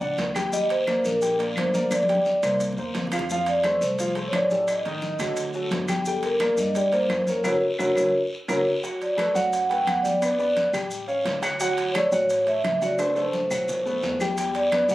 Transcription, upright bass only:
0.01 C#2
0.18 D#2
1.05 A#1
1.56 G1
2.43 C2
2.77 E2
2.95 F2
3.81 C2
4.32 A1
5.19 D2
5.71 G1
6.58 G2
7.10 F#2
7.45 F#1
7.79 F#1
7.97 F#1
8.48 F#1
9.35 F#2
9.87 E2
10.73 A1
11.25 D2
12.12 A1
12.64 F#1
13.51 B1
14.03 E2
14.89 B1

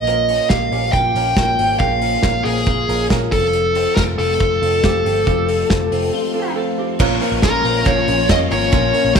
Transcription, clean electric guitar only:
Already playing: A#3
0.07 A#2
0.28 C#4
0.50 A#3
0.72 C#4
0.93 F4
1.15 C#4
1.37 A#3
1.58 C#4
1.80 A#2
2.03 C#4
2.24 A#3
2.45 C#4
2.67 F4
2.89 C#4
3.11 A#3
3.32 F2
3.54 F2
3.76 C4
3.98 A3
4.19 C4
4.41 F4
4.63 C4
4.84 A3
5.06 C4
5.27 F2
5.49 C4
5.70 A3
5.92 C4
6.13 F4
6.35 C4
6.57 A3
6.78 C4
7.00 A#2
7.21 A#3
7.43 C#4
7.64 F4
7.86 F3
8.08 C#4
8.30 F4
8.51 A#3
8.72 A#2
8.94 A#3

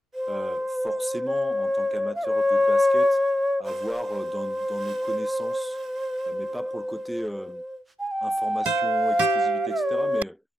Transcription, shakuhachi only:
0.14 C5
1.27 C#5
2.15 F5
2.25 C#5
3.64 C5
7.99 G#5
8.07 G5 G#5
8.65 F5
9.70 C#5

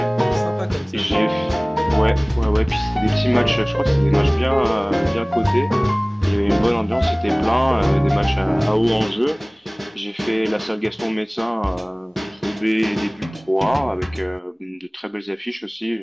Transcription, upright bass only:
Already playing: A#2
0.30 G#2
0.70 F#2
1.10 F2
1.48 D#2
1.88 C#2
2.28 C2
2.68 A#1
3.06 G#1
3.46 A#1
3.85 C#2
4.24 D#2
4.63 E2
5.04 F2
5.43 G2
5.82 G#2
6.21 F#2
6.35 D#2
6.48 C2
6.60 F2
7.01 E2
7.40 D#2
7.80 C#2
8.21 C2
8.59 A#1

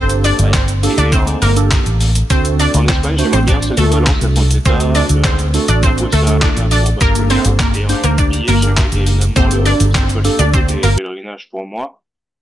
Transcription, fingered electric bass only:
Already playing: G1
0.39 G1
0.98 D2
1.42 G1
1.86 A1
2.30 D2
2.74 D2
3.33 A1
3.77 D2
4.21 C2
4.65 D2
5.10 D2
5.68 A1
6.13 D2
6.57 A1
7.01 G1
7.45 G1
8.04 D2
8.48 G1
8.92 F#1
9.36 G1
9.80 G1
10.39 D2
10.83 G1

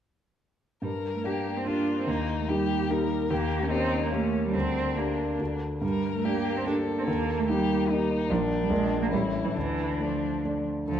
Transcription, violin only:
0.83 A#4
1.26 G4
1.68 F4
2.08 D#4
2.49 G4
2.91 A#4
3.31 G4
3.71 D#4
4.13 C#4
4.54 D4
5.82 A#4
6.25 G4
6.65 A4
7.49 G4
7.90 D#4
8.31 D4
9.11 E4
9.55 D4
10.88 A4

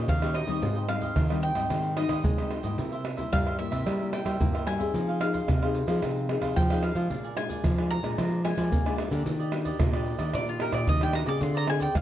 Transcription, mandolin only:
0.09 F5
0.35 D#5
0.89 F5
1.43 G5
1.97 D#5
3.33 F5
3.59 E5
4.13 G5
4.67 G#5
5.21 F5
6.56 G5
6.83 F5
7.37 G#5
7.91 A#5
8.45 G#5
10.35 D5
10.49 F4
10.61 A#4
10.74 D5
10.89 D#5
11.03 G5
11.15 A#5
11.28 D6
11.43 C6
11.57 A#5
11.70 G#5
11.82 G5
11.97 F5

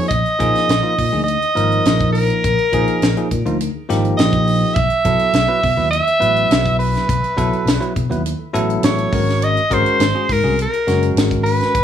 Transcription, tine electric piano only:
0.39 F3 A#3 D#4 G#4
0.82 F3 A#3 D#4 F4
1.12 F3 A#3 D#4 G#4
1.28 D#4 G#4
1.41 D#4 G4
1.55 F3 A#3 D#4 A#4
2.73 F3 A#3 D#4 G#4
3.17 F3 A#3 D#4 G#4
3.46 F3 A#3 D#4 F4
3.75 D#4 G#4
3.89 F3 A#3 D#4 G4
5.05 F#3 B3 E4 A4
5.48 F#3 B3 E4 B4
5.77 F#3 B3 E4 B4
5.91 E4 F#4
6.06 E4 A4
6.20 F#3 B3 E4 B4
7.37 F#3 B3 E4 A4
7.80 F#3 B3 E4 B4
7.95 E4 G#4
8.10 F#3 B3 E4 B4
8.25 E4 A4
8.38 E4 A4
8.53 F#3 B3 E4 A4
9.13 G#3 C#4 F#4 A#4
9.70 G#3 C#4 F#4 A#4
10.14 G#3 C#4 F#4 G#4
10.43 G#3 C#4 F#4 G#4
10.73 F#4 G#4
10.87 G#3 C#4 F#4 A#4

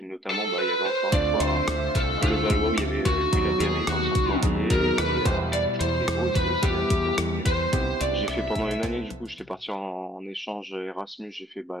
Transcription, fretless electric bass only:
1.12 D2
1.40 D2
1.67 D2
1.95 C2
2.22 D2
2.50 D2
2.77 D2
3.06 D2
3.33 D#2
3.60 D#2
3.87 D#2
4.15 C#2
4.43 D#2
4.70 D#2
4.98 D#2
5.26 E2
5.80 E2
6.08 E2
6.35 E2
6.63 E2
6.90 E2
7.18 E2
7.45 E2
7.73 C2
8.01 C2
8.28 C2
8.55 B1
8.83 C2
9.11 C2
9.38 C2
9.66 C2

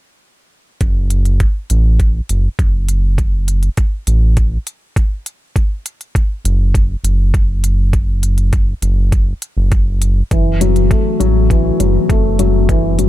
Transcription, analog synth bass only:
0.81 F#1
1.70 A1
2.29 F#1
2.59 F#1
4.07 A1
6.45 F#1
7.04 F#1
8.82 F#1
9.57 F#1
10.31 F#1
11.20 A1
11.80 F#1
12.09 F#1

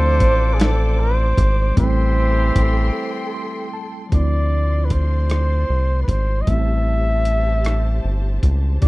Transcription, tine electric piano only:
Already playing: F3 A3 C4 E4
1.74 G3 A3 C4
1.80 E4
3.34 C6
3.73 A5
4.10 F3 A3
4.14 C4 E4
6.45 G3 A3 C4
6.51 E4
8.80 E3 A3 C4

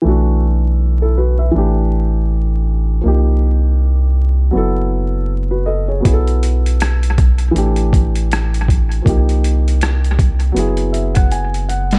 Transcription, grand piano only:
0.02 E3 A3
0.07 D4 F#4
1.02 E4 A4
1.18 F#4 B4
1.39 B4 E5
1.51 E3 A3
1.56 D4 G4
3.01 F3 A#3
3.06 D#4 G4
4.51 F#3 B3
4.56 E4 A4
5.51 F#4 B4
5.66 A4 D#5
5.88 G#4 C#5
6.00 F#3 B3
6.05 E4 G#4
6.13 A4
7.51 E3 A3
7.56 D4 G4
9.02 F3 A#3
9.07 D#4 G4
10.52 F#3 B3
10.57 E4 G#4
10.92 E5
11.15 F#5
11.31 G#5
11.69 F#5

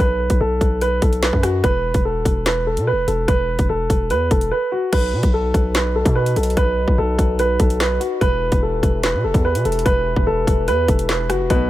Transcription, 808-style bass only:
0.00 B1
0.30 B1
0.41 B1
0.61 B1
1.02 B1
1.33 F#2
1.64 E1
1.94 E1
2.15 D#1
2.25 E1
2.77 B2
2.92 E1
3.08 E1
3.28 E1
3.59 E1
3.69 E1
3.90 E1
4.10 E2
4.31 E1
4.93 B1
5.13 B2
5.23 B1
5.54 B1
6.05 B2
6.36 B1
6.57 B1
6.88 B1
6.98 B1
7.19 B1
7.60 B1
8.21 E1
8.52 E1
8.73 D#1
8.83 E1
9.14 B2
9.24 E1
9.34 E2
9.55 B2
9.65 E1
9.86 E1
10.16 E1
10.27 E1
10.47 E1
10.68 E2
10.88 E1
11.30 F#1
11.40 E1
11.50 B1

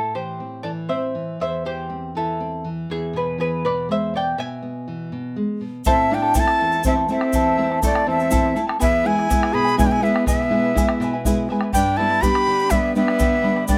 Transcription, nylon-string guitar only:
Already playing: A2
0.15 E3
0.40 C4
0.64 E3
0.89 C4
1.15 E3
1.40 E2
1.65 E3
1.90 C4
2.15 E3
2.40 C4
2.65 E3
2.90 E2
3.13 B2
3.38 E3
3.65 B2
3.89 G#3
4.14 B2
4.38 B2
4.62 B3
4.88 E3
5.12 B2
5.36 G#3
5.61 B2
5.86 A2
6.11 A3 C4 E4
6.36 A3 C4 E4
6.61 E2
6.86 A3 C4 E4
7.08 A3 C4 E4
7.33 E2
7.58 A3 C4 E4
7.82 A3 C4 E4
8.07 E2
8.30 A3 C4 E4
8.56 A3 C4 E4
8.81 E2
9.04 G#3 B3 E4
9.29 G#3 B3 E4
9.54 B2
9.77 G#3 B3 E4
10.02 G#3 B3 E4
10.26 B2
10.49 G#3 B3 E4
10.74 G#3 B3 E4
11.00 B2
11.25 G#3 B3 E4
11.50 G#3 B3 E4
11.75 G2
11.99 G3 B3 D4
12.23 G3 B3 D4
12.47 D3
12.71 G3 B3 D4
12.95 G3 B3 D4
13.19 D3
13.43 G3 B3 D4
13.68 G3 B3 D4

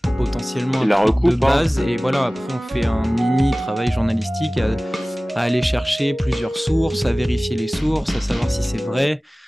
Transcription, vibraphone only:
3.19 F#5
3.89 D#5
4.24 F5
4.58 C#5
5.29 D#5
5.99 A#4
6.34 A#4
6.69 G#4
8.43 C#5
8.78 B4

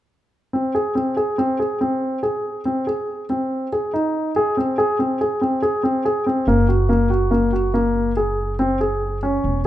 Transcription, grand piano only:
0.53 C4
0.75 G#4
0.95 C4
1.17 G#4
1.38 C4
1.59 G#4
1.81 C4
2.23 G#4
2.65 C4
2.87 G#4
3.30 C4
3.72 G#4
3.94 D#4
4.36 G#4
4.57 C4
4.78 G#4
4.99 C4
5.21 G#4
5.41 C4
5.62 G#4
5.83 C4
6.05 G#4
6.26 C4
6.48 A#3
6.68 F#4
6.89 A#3
7.10 F#4
7.31 A#3
7.53 F#4
7.74 A#3
8.17 G#4
8.59 C4
8.81 G#4
9.23 C#4

